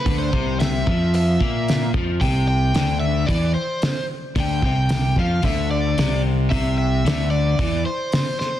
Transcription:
<<
  \new Staff \with { instrumentName = "Overdriven electric guitar" } { \time 4/4 \key c \major \tempo 4 = 112 b'16 c''8. e''4 e''4. r8 | g''8 g''4 e''8 d''8 c''4 r8 | g''8 g''4 f''8 e''8 d''4 r8 | e''8 e''4 d''4 c''4 c''8 | }
  \new Staff \with { instrumentName = "Overdriven electric guitar" } { \clef bass \time 4/4 \key c \major d8 c4 f4 bes4 f8 | c4 d4 e8 r4. | d8 c4 f8 d4 c4 | c4 d4 e8 r4. | }
  \new Staff \with { instrumentName = "Fingered electric bass" } { \clef bass \time 4/4 \key c \major d,8 c,4 f,4 bes,4 f,8 | c,4 d,4 e,8 r4. | d,8 c,4 f,8 d,4 c,4 | c,4 d,4 e,8 r4. | }
  \new DrumStaff \with { instrumentName = "Drums" } \drummode { \time 4/4 <hho bd>8 bd8 <hho sn>8 bd8 hho8 bd8 <hho sn>8 bd8 | <hho bd>4 <hho sn>4 <hho bd>4 <hho sn>4 | <hho bd>8 bd8 <hho sn>8 bd8 <hho bd>4 <hho sn>4 | <hho bd>4 <hho sn>4 <hho bd>4 <hho sn>8 sn8 | }
>>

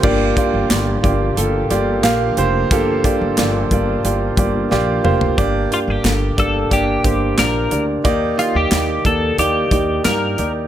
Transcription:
<<
  \new Staff \with { instrumentName = "Clean electric guitar" } { \time 4/4 \key g \minor \tempo 4 = 90 r1 | r1 | r8 f'16 g'8. a'8 g'4 bes'8. r16 | r8 f'16 g'8. a'8 g'4 bes'8. r16 | }
  \new Staff \with { instrumentName = "Upright piano" } { \time 4/4 \key g \minor <bes f' g' d''>8 <bes f' g' d''>8 <bes f' g' d''>8 <bes f' g' d''>8 <bes f' g' a'>8 <bes f' g' d''>8 <bes f' g' f''>8 <bes f' g' c''>8 | <bes f' g' a'>8 <bes f' g' d''>8 <bes f' g' d''>8 <bes f' g' d''>8 <bes f' g' d''>8 <bes f' g' d''>8 <bes f' g' d''>8 <bes f' g' c''>8 | <bes d' g' d''>8 <bes d' g' d''>8 <bes d' g' a'>8 <bes d' g' d''>8 <bes d' g' d''>8 <bes d' g' c''>8 <bes d' g' d''>8 <bes d' g' d''>8 | <bes ees' g' d''>8 <bes ees' g'>8 <bes ees' g' d''>8 <bes ees' g' d''>8 <bes ees' g' d''>8 <bes ees' g' d''>8 <bes ees' g' d''>8 <bes ees' g' d''>8 | }
  \new Staff \with { instrumentName = "Upright piano" } { \clef bass \time 4/4 \key g \minor g,4. r2 r8 | g,4. r2 r8 | g,4. r2 r8 | ees4. r2 r8 | }
  \new Staff \with { instrumentName = "String section" } { \time 4/4 \key g \minor << { g'1 | f'1 | r1 | r1 | } \\ { <f bes d'>1~ | <f bes d'>1 | r1 | r1 | } >> }
  \new Staff \with { instrumentName = "Upright bass" } { \clef bass \time 4/4 \key g \minor g,,8 r16 g,,16 g,,8 g,,8 g,,8 g,,8 bes,,8 f,,8 | g,,8 r16 g,,16 g,,8 g,,8 g,,8 g,,8 bes,,8 f,,8 | g,,8 r16 g,,16 g,,8 g,,8 g,,8 g,,8 bes,,8 d,8 | ees,8 r16 ees,16 ees,8 ees,8 ees,8 ees,8 g,8 ees,8 | }
  \new DrumStaff \with { instrumentName = "Drums" } \drummode { \time 4/4 <cymc bd>8 <hh bd>8 <hc hh sn>8 <hh bd>8 hh8 hh8 <hc hh sn>8 hh8 | <hh bd>8 <hh bd>8 <hc hh sn>8 <hh bd>8 hh8 <hh bd>8 sn8 toml16 tomfh16 | <hh bd>8 hh8 <hc hh sn>8 <hh bd>8 <hh bd>8 <hh bd>8 <hc hh sn>8 hh8 | <hh bd>8 hh8 <hc hh sn>8 <hh bd>8 hh8 <hh bd>8 <hc hh sn>8 hh8 | }
>>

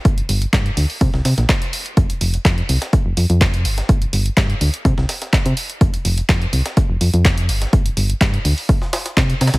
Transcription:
<<
  \new Staff \with { instrumentName = "FM bass" } { \clef bass \time 4/4 \key g \dorian \tempo 4 = 125 g,,16 r16 g,,16 r16 g,16 r16 d,16 r16 c16 c,16 c16 bes,,16 r4 | f,,16 r16 f,,16 r16 f,16 r16 c,16 r8 f,,16 f,16 f,8. g,,16 r16 | g,,16 r16 g,,16 r16 g,16 r16 d,16 r16 c16 c,16 r8. c16 r8 | f,,16 r16 f,,16 r16 f,16 r16 c,16 r8 f,,16 f,16 f,8. g,,16 r16 |
g,,16 r16 g,,16 r16 g,16 r16 d,16 r4 r16 c16 r16 c16 c,16 | }
  \new DrumStaff \with { instrumentName = "Drums" } \drummode { \time 4/4 <hh bd>16 hh16 <hh hho>16 hh16 <hc hh bd sn>16 hh16 <hh hho>16 hho16 <hh bd>16 sn16 <hh hho sn>16 <hh sn>16 <hc hh bd sn>16 hh16 <hh hho>16 hh16 | <hh bd>16 hh16 <hh hho>16 hh16 <hc hh bd sn>16 hh16 <hh hho>16 <hh sn>16 <hh bd>8 <hh hho>16 hh16 <hc hh bd sn>16 hh16 <hh hho>16 <hh sn>16 | <hh bd>16 hh16 <hh hho>16 hh16 <hc hh bd sn>16 hh16 <hh hho>16 hh16 <hh bd>16 sn16 <hh hho sn>16 <hh sn>16 <hc hh bd sn>16 hh16 <hh hho>16 hh16 | <hh bd>16 hh16 <hh hho>16 hh16 <hc hh bd sn>16 hh16 <hh hho>16 <hh sn>16 <hh bd>8 <hh hho>16 hh16 <hc hh bd sn>16 hh16 <hh hho>16 <hh sn>16 |
<hh bd>16 hh16 <hh hho>16 hh16 <hc hh bd sn>16 hh16 <hh hho>16 hho16 <hh bd>16 sn16 <hh hho sn>16 <hh sn>16 <hc hh bd sn>16 hh16 <hh hho sn>32 <hh sn>32 <hh sn>16 | }
>>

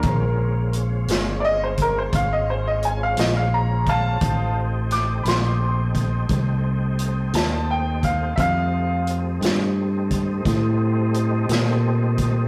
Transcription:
<<
  \new Staff \with { instrumentName = "Upright piano" } { \time 12/8 \key f \mixolydian \tempo 4. = 58 bes'4 r4 <d'' ees''>16 c''16 bes'16 c''16 f''16 ees''16 c''16 ees''16 aes''16 f''16 ees''16 f''16 bes''8 <f'' a''>8~ | <f'' a''>8 r8 d'''8 <b'' c'''>2. a''8 g''8 f''8 | <e'' f''>4 r1 r4 | }
  \new Staff \with { instrumentName = "Tonewheel organ" } { \time 12/8 \key f \mixolydian <aes c' des' f'>1. | <a c' ees' g'>1. | <g a c' ees'>1. | }
  \new Staff \with { instrumentName = "Fingered electric bass" } { \clef bass \time 12/8 \key f \mixolydian bes,,4. g,,4. aes,,4. bes,,4. | a,,4. bes,,4. c,4. ees,4. | f,4. g,4. a,4. bes,4. | }
  \new DrumStaff \with { instrumentName = "Drums" } \drummode { \time 12/8 <hh bd>4 hh8 <hh sn>4 <hh bd>8 <hh bd>4 hh8 <hh sn>4 <hh bd>8 | <hh bd>4 <hh sn>8 <hh sn>4 <hh bd>8 <hh bd>4 hh8 <hh sn>4 <hh bd>8 | <hh bd>4 hh8 <hh sn>4 <hh bd>8 <hh bd sn>4 hh8 <hh sn>4 <hh bd>8 | }
>>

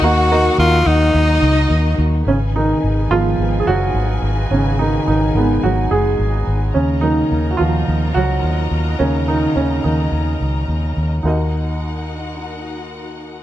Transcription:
<<
  \new Staff \with { instrumentName = "Violin section" } { \time 4/4 \key ees \minor \tempo 4 = 107 <ges' ges''>2 <ees' ees''>4. r8 | r1 | r1 | r1 |
r1 | r1 | }
  \new Staff \with { instrumentName = "String section" } { \time 4/4 \key ees \minor <ees ges bes ges'>1 | <ees' aes' ces'' aes''>1~ | <ees' aes' ces'' aes''>1 | <ees' bes' ees'' bes''>1~ |
<ees' bes' ees'' bes''>1 | <ees' ges' bes' ges''>1 | }
  \new Staff \with { instrumentName = "Tenor saxophone" } { \time 4/4 \key ees \minor ges'4 f'8 ees'2 r8 | r1 | r1 | r1 |
r1 | r1 | }
  \new Staff \with { instrumentName = "Grand piano" } { \time 4/4 \key ees \minor <bes ees' ges' bes' ees''>8 <bes ees' ges' bes' ees''>4. r2 | des'8 ees'4 f'8.~ f'32 aes'32 ges'4 r8 | des'8 ees'8 ees'4 ges'8 aes'4 r8 | des'8 ees'8.~ ees'32 ges'32 f'4 ges'4 r8 |
des'8 ees'8 des'8 ees'2 r8 | <ees' ges' bes' ees''>1 | }
  \new Staff \with { instrumentName = "Grand piano" } { \clef bass \time 4/4 \key ees \minor << { ees4 r2. | r4. <ees aes ces'>8 r2 | r4. <ees aes ces'>8 r2 | r8 <ees ges bes>2.~ <ees ges bes>8 |
<ees ges bes>4. r2 r8 | ees,1 | } \\ { r1 | des8 ees4 f4 ges4 r8 | des8 ees8 ees4 ges8 aes4 r8 | des8 r4 f4 ges4 r8 |
des8 ees8 des8 ees2 r8 | r1 | } >> }
  \new Staff \with { instrumentName = "Fingered electric bass" } { \clef bass \time 4/4 \key ees \minor ees,4 ees,8 ees,8 ees,8 des,8 ees,8 ees,8 | aes,,4 aes,,8 aes,,8 aes,,8 ges,,8 aes,,8 aes,,8 | aes,,4 aes,,8 aes,,8 aes,,8 ges,,8 aes,,8 aes,,8 | ees,4 ees,8 ees,8 ees,8 des,8 ees,8 ees,8 |
ees,4 ees,8 ees,8 ees,8 des,8 ees,8 ees,8 | ees,1 | }
>>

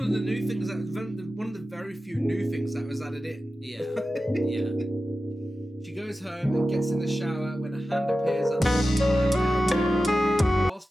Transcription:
<<
  \new Staff \with { instrumentName = "Tonewheel organ" } { \time 6/8 \key b \lydian \tempo 4. = 56 r2. | r2. | r2. | r2. |
<gis cis'' dis'' b''>2. | }
  \new Staff \with { instrumentName = "Tenor saxophone" } { \time 6/8 \key b \lydian r2. | r2. | r2. | r2. |
b8 cis'8 fis'8 eis'8 gis'8 fis'8 | }
  \new Staff \with { instrumentName = "Reed electric piano" } { \time 6/8 \key b \lydian << { r2. | r2 r16 <gis' b'>16 <b' dis''>16 <a' cis''>16~ | <a' cis''>16 r2 r8. | r2 <cis'' eis''>16 <ais' cis''>16 <gis' b'>16 ais'16~ |
ais'16 r2 r8. | } \\ { <b, gis cis' dis' fis'>2. | <a, b cis' e' gis'>2. | <gis, b cis' dis' fis' ais'>2. | <cis gis b dis' eis' ais'>2. |
<fis gis cis' dis'>4. <fis gis cis' dis'>4. | } >> }
  \new Staff \with { instrumentName = "Fingered electric bass" } { \clef bass \time 6/8 \key b \lydian r2. | r2. | r2. | r2. |
b,,2~ b,,8 fis,,8 | }
  \new DrumStaff \with { instrumentName = "Drums" } \drummode { \time 6/8 r4. r4. | r4. r4. | r4. r4. | r4. r4. |
<cymc hh bd>8 hh8 hh8 <hh ss>8 hh8 <hh bd>8 | }
>>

